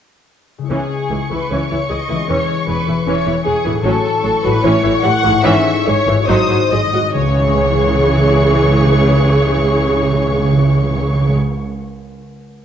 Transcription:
0.59 harp C#3 G#3
0.64 harp E4 G#4
0.70 double bass section C#2, cello section C#2, viola section E3 C#4, violin section G#4 C#6
1.10 double bass section C#2, cello section C#2, viola section E3 G#4
1.30 double bass section C#2, cello section C#2, viola section E3 E4, violin section B4
1.50 double bass section C#2, cello section C#2, viola section E3 C#4, violin section C#5
1.70 double bass section C#2, cello section C#2, viola section E3 E4
1.90 double bass section C#2, cello section C#2, viola section E3 G#4, violin section D#5
2.09 double bass section C#2, cello section C#2, viola section E3 E4, harp E3
2.16 harp G#3
2.20 harp C#4
2.25 viola section E3 C#4, harp G#4
2.29 double bass section E1, cello section E2, violin section C#5
2.67 double bass section E1, cello section E2, viola section E3 G#4, violin section B4
2.87 double bass section E1, cello section E2, viola section E3 E4
3.06 double bass section E1, cello section E2, viola section E3 C#4, violin section C#5
3.26 double bass section E1, cello section E2, viola section E3 E4
3.45 double bass section E1, cello section E2, viola section E3 G#4, violin section G#4
3.65 double bass section E1, cello section E2, harp A2, viola section E3 E4
3.71 harp F#3
3.76 harp C#4
3.80 harp A4
3.84 double bass section A1, cello section A2, viola section F#3 C#4, violin section A4 C#6
4.23 double bass section A1, cello section A2, viola section F#3 A4
4.44 double bass section A1, cello section A2, harp A2, viola section F#3 F#4, violin section B4
4.51 harp G3
4.55 harp E4
4.60 viola section E3, harp A4
4.64 double bass section A1, cello section A2, viola section C#4, violin section C#5
4.83 double bass section A1, cello section A2, viola section E3 E4
5.04 double bass section A1, cello section A2, viola section E3 G4, violin section F#5
5.24 double bass section A1, harp G#2, cello section A2, viola section E3 E4
5.32 harp G#3
5.36 harp E4
5.41 viola section E3 C#4, harp C#5, violin section E5
5.45 double bass section G#1, timpani G#2, cello section G#2
5.86 double bass section G#1, cello section G#2, viola section E3 G#4, violin section C#5
6.08 double bass section G#1, cello section G#2, harp G#2, viola section E3 E4
6.15 harp G#3
6.19 harp F#4
6.23 harp D#5
6.28 double bass section G#1, cello section G#2, viola section F#3 D#4, violin section C5 D#6
6.45 timpani G#2
6.49 double bass section G#1, cello section G#2, timpani G#2, viola section F#3 F#4
6.61 timpani G#2
6.68 double bass section G#1, timpani G#2, cello section G#2, viola section F#3 G#4
6.72 violin section D#5
6.77 timpani G#2
6.85 timpani G#2
6.92 double bass section G#1, cello section G#2, timpani G#2, viola section F#3 F#4
7.02 timpani G#2
7.14 double bass section C#2, harp C#3, cello section C#3, timpani C#3, viola section E3 G#4, violin section C#5 C#6
7.21 timpani C#3, harp G#3
7.28 timpani C#3, harp C#4
7.34 timpani C#3, harp G#4
7.41 timpani C#3, harp E5
7.47 timpani C#3, harp G#5
7.55 timpani C#3
7.61 timpani C#3
7.67 timpani C#3
7.73 timpani C#3
7.80 timpani C#3
7.86 timpani C#3
7.92 timpani C#3
7.99 timpani C#3
8.05 timpani C#3
8.11 timpani C#3
8.17 timpani C#3
8.23 timpani C#3
8.30 timpani C#3
8.36 timpani C#3
8.42 timpani C#3
8.49 timpani C#3
8.55 timpani C#3
8.61 timpani C#3
8.68 timpani C#3
8.74 timpani C#3
8.81 timpani C#3
8.87 timpani C#3
8.93 timpani C#3
9.00 timpani C#3
9.06 timpani C#3
9.13 timpani C#3
9.19 timpani C#3
9.25 timpani C#3
9.31 timpani C#3
9.37 timpani C#3
9.44 timpani C#3
9.50 timpani C#3
9.56 timpani C#3
9.63 timpani C#3
9.69 timpani C#3
9.76 timpani C#3
9.82 timpani C#3
9.88 timpani C#3
9.94 timpani C#3
10.01 timpani C#3
10.07 timpani C#3
10.13 timpani C#3
10.20 timpani C#3
10.26 timpani C#3
10.32 timpani C#3
10.38 timpani C#3
10.45 timpani C#3
10.51 timpani C#3
10.58 timpani C#3
10.64 timpani C#3
10.70 timpani C#3
10.77 timpani C#3
10.83 timpani C#3
10.89 timpani C#3
10.96 timpani C#3
11.02 timpani C#3
11.09 timpani C#3
11.16 timpani C#3
11.22 timpani C#3
11.29 timpani C#3
11.35 timpani C#3

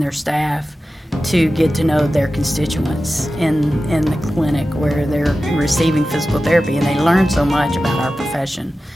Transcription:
1.12 fingered electric bass F1, steel-string acoustic guitar F2 G#4, muted conga, high conga, low conga
1.22 low conga
1.30 steel-string acoustic guitar G#3, low conga
1.40 high conga
1.47 steel-string acoustic guitar C4
1.57 muted conga, low conga
1.64 fingered electric bass F1, steel-string acoustic guitar F3 G#3, high conga
1.73 low conga
1.82 low conga
1.99 steel-string acoustic guitar G#4, muted conga, high conga, low conga
2.15 fingered electric bass G#1, steel-string acoustic guitar G#2 G#4, low conga
2.24 high conga, low conga
2.35 steel-string acoustic guitar C4
2.43 muted conga, low conga
2.51 fingered electric bass G#1, steel-string acoustic guitar D#4
2.59 high conga
2.68 fingered electric bass D#2, steel-string acoustic guitar F2
2.77 low conga
2.86 steel-string acoustic guitar G2, muted conga, high conga
3.07 steel-string acoustic guitar G#2
3.19 fingered electric bass A#1, steel-string acoustic guitar A#2, muted conga, high conga, low conga
3.24 steel-string acoustic guitar G#4
3.29 low conga
3.37 low conga
3.41 steel-string acoustic guitar G#3
3.46 high conga
3.63 muted conga, low conga
3.71 fingered electric bass A#1, steel-string acoustic guitar F3 G#3, high conga
3.81 low conga
3.89 low conga
4.07 muted steel-string acoustic guitar stroke, muted conga, high conga, low conga
4.22 fingered electric bass G#1, steel-string acoustic guitar G#2 G#4, low conga
4.32 high conga, low conga
4.41 steel-string acoustic guitar C4
4.49 muted conga, low conga
4.57 fingered electric bass G#1, steel-string acoustic guitar D#4
4.65 high conga
4.74 fingered electric bass D#2, steel-string acoustic guitar A#2
4.83 low conga
4.91 steel-string acoustic guitar G#2, muted conga, high conga
5.07 steel-string acoustic guitar G2
5.25 steel-string acoustic guitar F2 G#3, fingered electric bass F2, kick, closed hi-hat, muted conga, low conga, shekere
5.43 steel-string acoustic guitar C4, clean electric guitar G#4, closed hi-hat, high conga
5.61 fingered electric bass C2, steel-string acoustic guitar F3 A#4, closed hi-hat
5.69 muted conga, low conga
5.77 fingered electric bass F3, clean electric guitar C5, snare, closed hi-hat, low conga, shekere
5.94 closed hi-hat, high conga
6.11 steel-string acoustic guitar G2, clean electric guitar G#4, closed hi-hat, muted conga, low conga, shekere
6.28 steel-string acoustic guitar G#2 C4, fingered electric bass G#2, kick, closed hi-hat, low conga, shekere
6.45 steel-string acoustic guitar D#4, clean electric guitar C5, snare, closed hi-hat, high conga, low conga
6.54 muted conga
6.63 steel-string acoustic guitar D#3 F4, closed hi-hat
6.80 steel-string acoustic guitar F2, fingered electric bass G#2, clean electric guitar G#4, snare, closed hi-hat, low conga, shekere
6.91 shekere
6.99 steel-string acoustic guitar G2, closed hi-hat, muted conga, high conga
7.07 shekere
7.15 fingered electric bass C2, steel-string acoustic guitar G#2, clean electric guitar C5, closed hi-hat, shekere
7.25 shekere
7.33 fingered electric bass A#1, steel-string acoustic guitar A#2 G#3, kick, closed hi-hat, muted conga, low conga, shekere
7.50 steel-string acoustic guitar C#4, clean electric guitar A#4, closed hi-hat, high conga
7.68 fingered electric bass F2, steel-string acoustic guitar F3 A#4, closed hi-hat
7.76 muted conga, low conga
7.84 fingered electric bass A#2, steel-string acoustic guitar C#3, clean electric guitar C#5, snare, closed hi-hat, low conga, shekere
8.01 steel-string acoustic guitar C3, closed hi-hat, high conga
8.19 clean electric guitar G#4, muted steel-string acoustic guitar stroke, closed hi-hat, muted conga, low conga, shekere

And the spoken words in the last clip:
their staff to get to know their constituents in in the clinic where they're receiving physical therapy and they learn so much about our profession